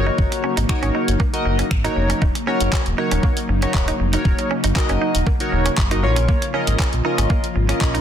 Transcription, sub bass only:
Already playing: F#1
0.18 F#1
0.57 G#1
0.83 G#1
1.08 F#1
1.45 F#1
1.71 G#1
1.96 F1
2.22 D#1
2.61 F#1
2.86 D#1
3.11 D#1
3.49 F#1
3.74 D#1
4.00 F1
4.25 D#1
4.64 F#1
4.89 F#1
5.15 D#1
5.52 D#1
5.78 F#1
6.03 A#1
6.67 G#1
6.93 A#1
7.18 G#1
7.56 G#1
7.81 A#1

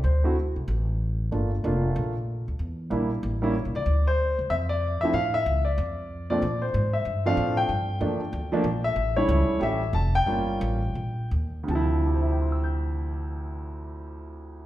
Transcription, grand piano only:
0.04 C5
0.24 A3 C4 E4 F#4
1.31 A3 A#3 D4 F4
1.64 A3 A#3 D4 F4
2.90 G3 A#3 D4 E4
3.42 G3 A#3 C#4 E4
3.76 D5
4.07 C5
4.50 E5
4.69 D5
5.01 F3 A3 C4 E4 E5
5.14 F5
5.34 E5
5.65 D5
6.30 A#2 F3 A3 C4 D4 D5
6.62 C5
6.93 E5
7.25 F3 A3 C4 D4 F5
7.57 G5
8.01 F3 A3 A#3 D4
8.52 F3 A3 A#3 D4
8.84 E5
9.16 G3 A3 C#4 E4 C#5
9.60 G3 A3 C#4 G4 E5
9.95 A5
10.15 G5
10.26 G3 A#3 C#4 F4
11.63 D2
11.67 C3 F3 A5
11.75 E4
12.07 G4
12.14 C5
12.22 E5
12.31 G5
12.41 C6
12.52 E6
12.64 G6

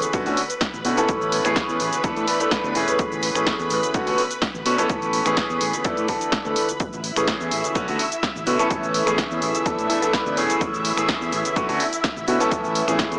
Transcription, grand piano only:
Already playing: E3 A3 B3 C#4 G#4
0.13 D3 A3 B3 C#4 F#4
0.26 D3 A3 B3 C#4 F#4
0.85 D3 A3 B3 C#4 F#4
0.97 E3 A3 B3 C#4 A4
1.44 E3 A3 B3 C#4 G#4
2.03 E3 A3 B3 D4 A4
2.28 E3 A3 B3 D4 A4
2.40 E3 A3 B3 D4 A4
2.51 E3 B3 D4 B4
2.75 E3 A3 B3 C#4 G#4
3.35 E3 A3 B3 C#4 G#4
3.94 D3 A3 B3 C#4 F#4
4.07 D3 A3 B3 C#4 F#4
4.66 D3 A3 B3 C#4 F#4
4.78 E3 A3 B3 C#4 A4
5.25 E3 A3 B3 C#4 G#4
5.85 E3 A3 B3 D4 A4
6.08 E3 A3 B3 D4 A4
6.45 E3 A3 B3 D4 A4
7.16 E3 A3 B3 C#4 G#4
7.75 D3 A3 B3 C#4 F#4
7.88 D3 A3 B3 C#4 F#4
8.46 D3 A3 B3 C#4 F#4
8.59 E3 A3 B3 C#4 A4
9.06 E3 A3 B3 C#4 G#4
9.65 E3 A3 B3 D4 A4
9.89 E3 A3 B3 D4 A4
10.02 E3 A3 B3 D4 A4
10.13 E3 A3 B3 D4 B4
10.36 E3 A3 B3 C#4 G#4
10.97 E3 A3 B3 C#4 G#4
11.56 D3 A3 B3 C#4 F#4
11.68 D3 A3 B3 C#4 F#4
12.27 D3 A3 B3 C#4 F#4
12.40 E3 A3 B3 C#4 A4
12.87 E3 A3 B3 C#4 G#4

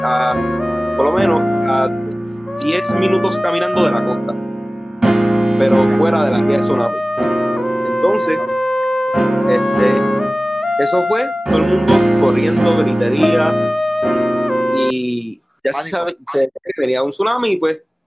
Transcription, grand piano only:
Already playing: D#2 F#3 A#3 C4 C#4 F4
0.31 D#2 F#3 A#3 C4
0.35 C#4 F4
1.17 A#2 F3 G#3 C4
1.21 C#4 F4
1.28 D4
2.88 A#2 F3 G#3 C4
2.93 D4 F4
3.73 C#3 G#3 A#3 C4
3.78 D#4 F4
5.02 A#2 F3 G#3 C4
5.06 D#4 F4
5.71 A#2 F3 G#3 C4 D#4
5.76 G#4
6.31 A#2 F3 G#3 C4 D#4
6.36 F4
7.17 C3 F#3 A#3 C4
7.21 D#4 F4
9.14 C3 C#3 G#3 A#3
9.18 D#4 F4
9.74 C3 C#3 G#3 A#3 D#4
9.79 G#4
11.46 D#2 F#3 G#3 C4 C#4
11.51 F4
11.88 A#2 F3 G#3 C4
11.92 D#4 F4
12.56 A#2 F3 G#3 C4
12.61 D#4 F4
13.17 A#2 F3 G#3 C4 D#4
13.22 F4
14.02 C3 F#3 A#3 C4
14.06 D#4 F4

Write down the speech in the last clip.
a, por lo menos a diez minutos caminando de la costa, pero fuera de la guía de tsunami. Entonces, este, eso fue todo el mundo corriendo, gritería, y ya se sabe que venía un tsunami y pues